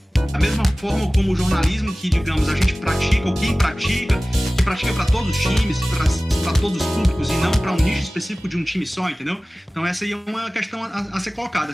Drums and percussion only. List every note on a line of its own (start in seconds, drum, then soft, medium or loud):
0.16 kick loud
0.16 closed hi-hat medium
0.29 closed hi-hat medium
0.41 kick medium
0.41 open hi-hat loud
0.53 clap soft
0.53 closed hi-hat medium
0.65 kick loud
0.65 clap loud
0.65 closed hi-hat medium
0.78 closed hi-hat medium
0.90 open hi-hat medium
1.02 closed hi-hat medium
1.14 kick loud
1.14 closed hi-hat medium
1.39 open hi-hat loud
1.51 closed hi-hat medium
1.51 high woodblock medium
1.63 kick loud
1.63 clap loud
1.63 closed hi-hat loud
1.87 open hi-hat medium
1.87 high woodblock medium
2.01 closed hi-hat medium
2.12 kick loud
2.12 closed hi-hat medium
2.26 closed hi-hat medium
2.37 kick medium
2.37 open hi-hat loud
2.50 clap soft
2.50 closed hi-hat medium
2.61 kick loud
2.61 clap loud
2.61 closed hi-hat medium
2.75 closed hi-hat medium
2.88 open hi-hat loud
3.00 closed hi-hat medium
3.11 kick loud
3.11 closed hi-hat medium
3.36 open hi-hat loud
3.48 closed hi-hat medium
3.48 high woodblock medium
3.60 kick loud
3.60 clap loud
3.60 closed hi-hat medium
3.84 open hi-hat loud
3.84 high woodblock medium
3.97 closed hi-hat medium
4.10 kick loud
4.10 closed hi-hat medium
4.10 tambourine soft
4.22 closed hi-hat medium
4.33 kick medium
4.33 open hi-hat loud
4.33 tambourine medium
4.46 clap soft
4.46 closed hi-hat medium
4.46 tambourine medium
4.59 kick loud
4.59 clap loud
4.59 closed hi-hat medium
4.59 tambourine soft
4.71 closed hi-hat medium
4.83 open hi-hat loud
4.83 tambourine medium
4.96 closed hi-hat medium
4.96 tambourine medium
5.07 kick loud
5.07 closed hi-hat medium
5.07 tambourine soft
5.33 open hi-hat loud
5.33 tambourine loud
5.45 closed hi-hat medium
5.45 tambourine medium
5.45 high woodblock medium
5.57 kick loud
5.57 clap loud
5.57 closed hi-hat medium
5.57 tambourine soft
5.82 open hi-hat loud
5.82 tambourine medium
5.82 high woodblock medium
5.94 closed hi-hat medium
5.94 tambourine medium
6.06 kick loud
6.06 closed hi-hat medium
6.06 tambourine soft
6.19 closed hi-hat medium
6.31 kick medium
6.31 open hi-hat loud
6.31 tambourine medium
6.44 clap soft
6.44 closed hi-hat medium
6.44 tambourine medium
6.55 kick loud
6.55 clap loud
6.55 closed hi-hat medium
6.55 tambourine soft
6.68 closed hi-hat soft
6.79 open hi-hat loud
6.79 tambourine medium
6.93 closed hi-hat medium
6.93 tambourine medium
7.05 kick loud
7.05 closed hi-hat medium
7.05 tambourine soft
7.29 open hi-hat loud
7.29 tambourine loud
7.41 closed hi-hat medium
7.41 tambourine medium
7.41 high woodblock medium
7.54 kick loud
7.54 clap loud
7.54 closed hi-hat medium
7.54 tambourine soft
7.78 kick loud
7.78 crash medium
7.78 tambourine loud
7.92 tambourine medium